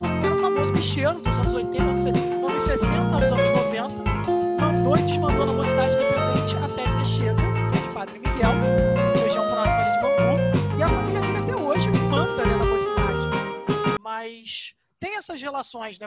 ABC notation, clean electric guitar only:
X:1
M:4/4
L:1/16
Q:1/4=86
K:Bbdor
V:1 name="Clean electric guitar"
[F,CE=A] z2 [F,CEA] z3 [F,CEA] z2 [F,CEA] z3 [F,CEA] z | [A,DFB] z2 [A,DFc] z3 [A,DFB] z2 [A,DFB] z3 [F,CE=A] z | [F,CE=A] z2 [F,CEA] z3 [F,CEA] z2 [F,CEA] [F,CEA] [F,CEA] z2 [F,CEA] | [A,DFB] z2 [A,DFc] z3 [A,DFB] z2 [A,DFB] z3 [G,CEB] z |
[G,CEB] z2 [G,CEB] z3 [G,CEB] z2 [G,CEB] z [G,CEB] z2 [G,CEB] |]